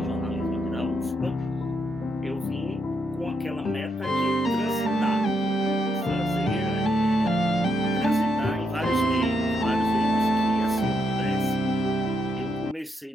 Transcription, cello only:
0.00 1.19 G3 medium
1.20 3.40 E3 soft
4.05 4.48 C4 medium
4.46 4.86 A#3 medium
4.84 5.26 A3 medium
5.25 6.05 G3 medium
6.06 6.46 F3 medium
6.45 6.86 G3 medium
6.84 7.26 A3 medium
7.24 7.65 F3 medium
7.63 8.03 G3 medium
8.04 8.42 A3 medium
8.82 9.23 C4 medium
9.21 9.61 A#3 medium
9.62 10.82 A3 medium
10.81 12.71 G3 medium

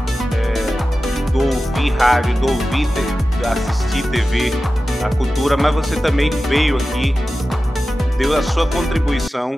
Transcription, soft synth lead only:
0.31 0.94 B4 loud
1.03 1.66 B4 loud
1.75 2.19 A4 medium
2.24 2.86 F#4 loud
4.16 4.78 A4 loud
4.87 5.50 A4 loud
5.59 6.03 A4 medium
6.07 6.70 B4 loud
7.99 8.62 B4 loud
8.71 9.28 B4 loud

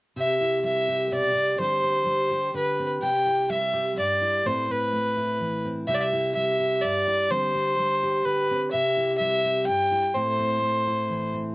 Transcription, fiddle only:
0.18 0.62 E5 medium
0.66 1.09 E5 medium
1.14 1.57 D5 medium
1.61 2.51 C5 medium
2.56 2.89 B4 medium
3.03 3.47 G5 medium
3.52 3.95 E5 medium
3.99 4.48 D5 medium
4.46 4.73 C5 medium
4.71 5.65 B4 medium
5.88 5.96 E5 medium
5.95 6.03 D5 medium
6.01 6.35 E5 medium
6.36 6.83 E5 medium
6.82 7.32 D5 medium
7.30 8.26 C5 medium
8.25 8.61 B4 medium
8.71 9.16 E5 medium
9.18 9.63 E5 medium
9.67 10.16 G5 medium
10.15 11.33 C5 medium

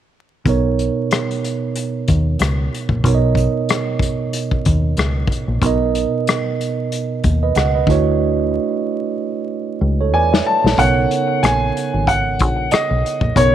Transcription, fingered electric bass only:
0.46 0.89 B1 medium
2.09 2.35 D#2 medium
2.40 2.67 C#2 medium
2.89 3.01 A#1 medium
3.04 3.47 B1 medium
4.67 4.93 D#2 medium
4.98 5.25 C#2 medium
5.48 5.59 A#1 medium
5.62 6.05 B1 medium
7.24 7.51 D#2 medium
7.56 7.83 C#2 medium
7.87 8.57 D2 medium
9.81 10.13 C#2 medium
10.13 10.40 E2 medium
10.64 10.76 A#1 medium
10.78 11.05 B1 medium
11.43 11.70 A#1 medium
11.94 12.41 G#1 medium
12.41 12.67 A#1 medium
12.72 muted fingered electric bass stroke soft
12.91 13.02 B1 medium
13.22 13.33 A#1 medium
13.36 13.54 B1 medium

